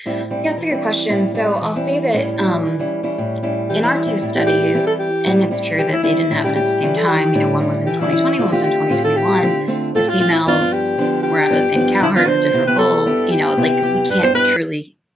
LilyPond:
<<
  \new Staff \with { instrumentName = "Alto saxophone" } { \time 4/4 \key a \minor \tempo 4 = 115 r1 | r2. g'16 e'16 e'8~ | e'16 g'16 g'8. a'16 g'4 r8 g'16 e'16 e'8~ | e'16 g'16 g'8. a'16 g'4 r8 g'16 e'16 e'8~ |
e'16 g'16 g'8. a'16 g'4 r8 a'16 f'16 f'16 e'16 | f'8 g'4 g'4. e'16 f'16 c''8~ | c''16 b'16 a'4 g'4. b'16 c''16 b'8 | }
  \new Staff \with { instrumentName = "Nylon-string guitar" } { \time 4/4 \key a \minor << { <g c' e'>16 r16 <g c' e'>8 r16 <g c' e'>8. <g c' e'>8 <g c' e'>8 r16 <g c' e'>8. | <g cis' e'>8 <g cis' e'>8. <g cis' e'>8 <g cis' e'>8. <g cis' e'>8. <g cis' e'>8 <g c' e'>16~ | <g c' e'>16 <g c' e'>8. <g c' e'>8. r16 <g c' e'>8 <g c' e'>8. r16 <g c' e'>16 r16 | <g cis' e'>16 <g cis' e'>8. <g cis' e'>8. r16 <g cis' e'>8 <g cis' e'>8 r16 <g cis' e'>16 <g cis' e'>16 r16 |
<a c' f'>16 <a c' f'>8. <a c' f'>4 <a c' f'>16 r16 <a c' f'>8 <a c' f'>16 r16 <a c' f'>16 r16 | <f b d'>16 <f b d'>8. <f b d'>8. r16 <f b d'>16 r16 <f b d'>8 r16 <f b d'>16 <f b d'>8 | <b e' g'>16 <b e' g'>8. <b e' g'>4 <b e' g'>8 <b e' g'>8 r16 <b e' g'>16 <b e' g'>16 r16 | } \\ { a,4 e4 a,4 e4 | a,4 e4 a,4 e4 | a,4 e4 a,4 e4 | a,4 e4 a,4 e4 |
d4 a,4 d4 a,4 | g,4 d4 g,4 d4 | c4 g,4 c4 g,4 | } >> }
>>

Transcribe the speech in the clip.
Yeah, that's a good question. So I'll say that um, in our two studies, and it's true that they didn't happen at the same time. You know, one was in 2020, one was in 2021. The females were out of the same cow herd, but different bulls. You know, like we can't truly